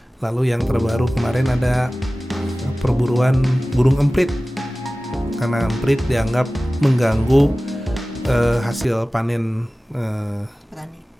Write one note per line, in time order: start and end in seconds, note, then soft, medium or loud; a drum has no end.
0.60 2.27 F2 medium
0.60 2.27 G#3 medium
0.60 2.27 C4 medium
0.60 2.28 D#4 medium
0.60 2.28 G4 medium
0.60 kick loud
0.60 closed hi-hat medium
0.79 closed hi-hat soft
0.89 closed hi-hat medium
1.07 kick medium
1.07 closed hi-hat soft
1.17 snare loud
1.17 closed hi-hat medium
1.36 closed hi-hat soft
1.46 kick loud
1.46 snare medium
1.46 closed hi-hat medium
1.64 kick medium
1.64 closed hi-hat soft
1.74 closed hi-hat medium
1.92 closed hi-hat soft
2.02 kick medium
2.02 snare medium
2.02 closed hi-hat medium
2.20 closed hi-hat soft
2.30 2.87 F2 medium
2.30 2.85 G#3 soft
2.30 2.86 C4 soft
2.30 2.88 D#4 soft
2.30 2.88 G4 medium
2.30 snare loud
2.30 closed hi-hat medium
2.49 closed hi-hat medium
2.59 closed hi-hat medium
2.77 closed hi-hat soft
2.86 5.09 A#2 medium
2.86 5.09 G#3 medium
2.86 5.10 C4 medium
2.86 5.10 C#4 medium
2.86 5.10 F4 medium
2.86 kick loud
2.86 closed hi-hat medium
3.06 closed hi-hat soft
3.16 closed hi-hat medium
3.34 kick medium
3.34 closed hi-hat soft
3.44 snare medium
3.44 closed hi-hat medium
3.62 closed hi-hat medium
3.72 kick medium
3.72 closed hi-hat medium
3.91 kick medium
3.91 closed hi-hat soft
4.00 closed hi-hat medium
4.19 closed hi-hat soft
4.29 kick medium
4.29 snare medium
4.29 closed hi-hat medium
4.47 closed hi-hat medium
4.57 4.83 G#5 medium
4.57 snare loud
4.57 closed hi-hat medium
4.75 closed hi-hat medium
4.86 5.12 A#5 medium
4.86 closed hi-hat medium
5.04 closed hi-hat soft
5.13 5.28 D#2 loud
5.13 7.36 G#3 medium
5.13 7.36 A#3 medium
5.13 7.36 C#4 medium
5.13 7.37 F4 medium
5.13 kick loud
5.13 closed hi-hat medium
5.33 closed hi-hat soft
5.42 closed hi-hat medium
5.60 5.68 F2 loud
5.60 kick medium
5.60 closed hi-hat soft
5.70 snare loud
5.70 closed hi-hat medium
5.89 5.93 D#2 soft
5.89 closed hi-hat medium
5.99 6.13 D#2 medium
5.99 kick loud
5.99 snare medium
5.99 closed hi-hat medium
6.17 kick medium
6.17 closed hi-hat soft
6.27 closed hi-hat medium
6.45 closed hi-hat soft
6.55 6.78 D#2 medium
6.55 kick medium
6.55 snare medium
6.55 closed hi-hat medium
6.73 closed hi-hat soft
6.83 snare loud
6.83 closed hi-hat medium
7.02 closed hi-hat medium
7.12 7.26 C#2 loud
7.12 closed hi-hat medium
7.30 7.38 B1 medium
7.30 closed hi-hat medium
7.38 7.55 C2 loud
7.38 8.85 G3 medium
7.38 8.85 A#3 medium
7.38 8.85 C4 medium
7.38 8.85 D#4 medium
7.38 kick loud
7.38 closed hi-hat medium
7.58 closed hi-hat soft
7.68 closed hi-hat medium
7.86 7.95 A#1 medium
7.86 kick medium
7.86 closed hi-hat soft
7.96 snare loud
7.96 closed hi-hat medium
8.15 8.19 C2 soft
8.15 closed hi-hat medium
8.25 8.40 C2 medium
8.25 kick medium
8.25 snare medium
8.25 closed hi-hat medium
8.43 kick medium
8.43 closed hi-hat soft
8.53 closed hi-hat medium
8.71 closed hi-hat soft
8.81 8.85 C2 medium
8.81 kick medium
8.81 snare medium
8.81 closed hi-hat medium